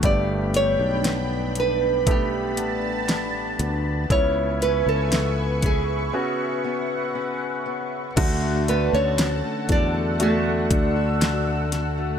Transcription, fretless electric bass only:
X:1
M:4/4
L:1/16
Q:1/4=59
K:Dlyd
V:1 name="Fretless electric bass" clef=bass
=G,,,3 B,,,6- B,,, A,,,4 D,,2 | C,,3 C,,4- C,, z8 | D,,3 D,,2 z E,,4 D,,6 |]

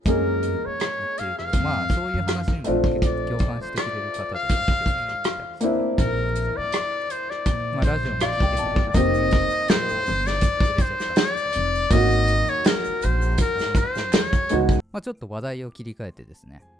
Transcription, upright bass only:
X:1
M:4/4
L:1/16
Q:"Swing 16ths" 1/4=81
K:Bb
V:1 name="Upright bass" clef=bass
_G,,3 z4 z F,,2 z G,,2 z B,,,2- | B,,,3 z12 z | B,,,3 z4 z B,,2 B,,,3 C,, G,,,2 | [K:Fdor] F,,,3 z3 G,,,2 z6 F,,,2 |
A,,,3 z3 B,,,2 z6 _D,,2 |]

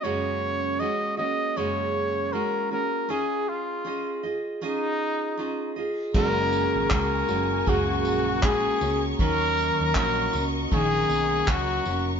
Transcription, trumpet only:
X:1
M:4/4
L:1/16
Q:"Swing 16ths" 1/4=79
K:F#
V:1 name="Trumpet"
c4 d2 d2 c4 A2 A2 | G2 E4 z2 D6 z2 | A4 A4 F4 G3 z | A4 A2 z2 G4 F3 z |]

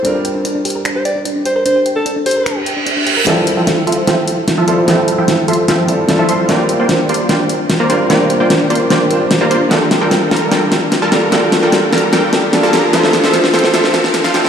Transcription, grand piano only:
X:1
M:4/4
L:1/8
Q:1/4=149
K:F
V:1 name="Grand piano"
[G,CDFB]8- | [G,CDFB]8 | [G,CEFA]6- [G,CEFA] [G,CEFA] | [G,CEFA]4- [G,CEFA] [G,CEFA] [G,CEFA]2 |
[G,CDFB]6- [G,CDFB] [G,CDFB] | [G,CDFB]4- [G,CDFB] [G,CDFc]3 | [G,B,DFA]6- [G,B,DFA] [G,B,DFA] | [G,B,DFA]4- [G,B,DFA] [G,B,DFA] [G,B,DFA]2 |
[F,CDEA]6- [F,CDEA] [F,CDEA] |]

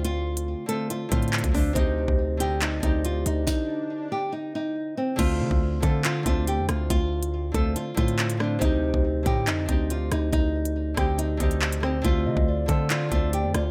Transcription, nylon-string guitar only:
X:1
M:4/4
L:1/8
Q:1/4=140
K:Dphr
V:1 name="Nylon-string guitar"
F3 A F F2 D | E3 G E E F E | E3 G E E2 C | F3 A F F G F |
F3 A F F2 D | E3 G E E F E | E3 G E E2 C | F3 A F F G F |]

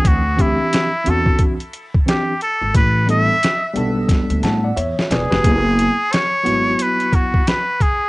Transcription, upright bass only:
X:1
M:4/4
L:1/16
Q:"Swing 16ths" 1/4=89
K:F#phr
V:1 name="Upright bass" clef=bass
D,,4 z2 E,,2 z6 z ^G,,, | A,,,4 z2 B,,,2 z D,, A,,2 E,, z E,,, ^E,,, | F,,,3 z3 ^G,,,2 z8 |]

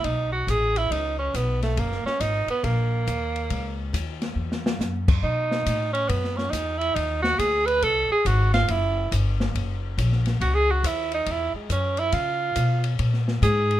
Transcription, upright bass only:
X:1
M:4/4
L:1/8
Q:"Swing" 1/4=139
K:F#mix
V:1 name="Upright bass" clef=bass
B,,,2 =A,,,2 C,,2 B,,,2 | F,,, z G,,, z A,,,2 D,,2 | C,,2 D,,2 E,,2 F,,2 | B,,2 =A,,2 F,,2 E,,2 |
D,,2 =D,,2 ^B,,, z G,,,2 | F,,,2 =G,,,2 F,,,2 A,,,2 | C,,2 D,,2 E,, z F,,2 | C,2 B,,2 A,,2 G,,2 |]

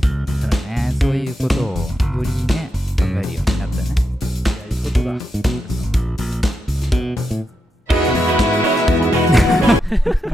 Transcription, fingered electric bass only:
X:1
M:4/4
L:1/16
Q:"Swing 16ths" 1/4=122
K:Gblyd
V:1 name="Fingered electric bass" clef=bass
D,,2 D,,2 z2 D,,2 D,2 z C, D, z G,,, F,,, | G,,,2 G,,,2 z2 G,,,2 G,,2 z G,,, A,,,2 _C,,2- | _C,,2 C,,2 z2 C,,2 _C,2 z A,, C, z C,, A,,, | B,,,2 B,,,2 z2 D,,2 =B,,2 z =A,, z4 |
[K:E] E,,2 E,,2 G,,2 z2 E,,2 E,,2 E, z A,,, G,,, |]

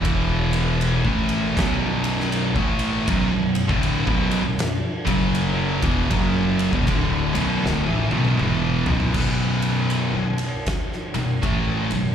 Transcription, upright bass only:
X:1
M:4/4
L:1/16
Q:"Swing" 1/4=79
K:Bm
V:1 name="Upright bass" clef=bass
E,,,4- E,,, A,,,3 B,,,4- B,,, A,,,3 | B,,, B,,,2 D,,,2 B,,,2 B,,,2 z F,,,4 E,,,2 | F,,,3 E,,, D,,,2 B,,,2 D,,, A,,, B,,,2 E,,,2 B,,,2 | B,,,4- B,,, B,,,2 z3 B,,,2 A,,,2 B,,,2 |]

